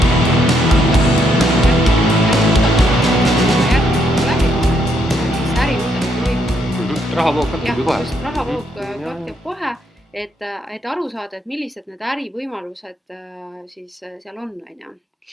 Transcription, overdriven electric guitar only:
0.01 E2 B2 E3 G3 B3 E4
0.25 E3 G3 B3 E4
0.48 E2 B2 E3 G3 B3 E4
1.18 E3 G3 B3 E4
1.41 E3 G3 B3 E4
1.64 E3 G3 B3 E4
1.87 A2 E3 A3 C#4 E4
2.10 A3 C#4 E4
2.33 A2 E3 A3 C#4 E4
2.78 B2 F#3 B3 D4 F#4
3.01 B3 D4 F#4
3.23 F#3 B3 D4 F#4
3.47 B3 D4 F#4
3.71 E2 B2 E3 G3 E4 G4
5.32 E2 B2 E3 G3 E4 G4
5.54 B2 F#3 B3 D#4 F#4
7.17 B2 F#3 B3 D#4 F#4
7.41 E2 B2 E3 G3 B3 E4
9.03 E2 B2 E3 G3 B3 E4
9.27 A2 E3 A3 C#4 E4
10.89 A2 E3 A3 C#4 E4

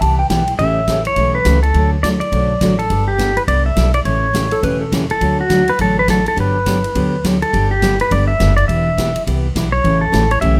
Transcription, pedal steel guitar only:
0.59 E5
1.07 C#5
1.35 B4
1.63 A4
2.03 D5
2.20 D5
2.79 A4
3.08 G4
3.37 B4
3.48 D5
3.66 E5
3.94 D5
4.06 C#5
5.11 A4
5.41 F#4
5.70 B4
5.81 A4
5.99 B4
6.10 A4
6.28 A4
6.40 B4
7.42 A4
7.71 G4
8.01 B4
8.12 D5
8.28 E5
8.57 D5
8.68 E5
9.72 C#5
10.01 A4
10.31 C#5
10.41 E5

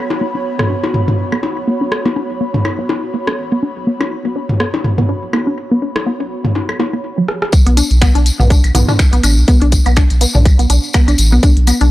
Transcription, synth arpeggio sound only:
0.21 B3
0.35 D4
0.59 B3
0.70 D4
0.94 B3
1.08 D4
1.32 B3
1.43 D4
1.67 B3
1.81 D4
2.06 B3
2.16 D4
2.41 B3
2.54 D4
2.79 B3
2.89 D4
3.14 B3
3.28 D4
3.52 B3
3.63 D4
3.87 B3
4.01 D4
4.25 B3
4.36 D4
4.60 B3
4.74 D4
4.98 B3
5.09 D4
5.33 B3
5.47 D4
5.71 B3
5.82 D4
6.07 B3
6.20 D4
6.45 B3
6.55 D4
6.80 B3
6.93 B3
7.18 F#3
7.28 B4
7.67 B3
7.77 D4
8.02 B3
8.15 D4
8.40 B3
8.50 D4
8.75 B3
8.89 D4
9.13 B3
9.24 D4
9.48 B3
9.62 D4
9.86 B3
9.97 D4
10.21 B3
10.35 D4
10.59 B3
10.70 D4
10.94 B3
11.08 D4
11.32 B3
11.43 D4
11.67 B3
11.81 D4

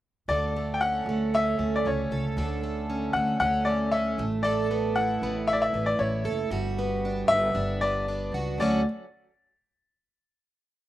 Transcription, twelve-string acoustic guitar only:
0.30 D3 A4
0.56 A3
0.82 C#4
1.09 A3
1.34 C#4
1.59 A3
1.86 C#4
2.12 A4
2.38 D3 A4
2.64 A3
2.90 C#4
3.16 A3
3.42 C#4
3.67 A3
3.92 C#4
4.19 A3
4.44 A3 A4
4.71 B3
4.97 E4
5.23 B3
5.50 E4
5.74 B3
5.99 E4
6.25 A4
6.51 G3 F#4
6.79 B3
7.05 D4
7.31 B3
7.55 D4
7.83 B3
8.08 D4
8.34 F#4
8.60 D3 F#3 A3 C#4 F#4

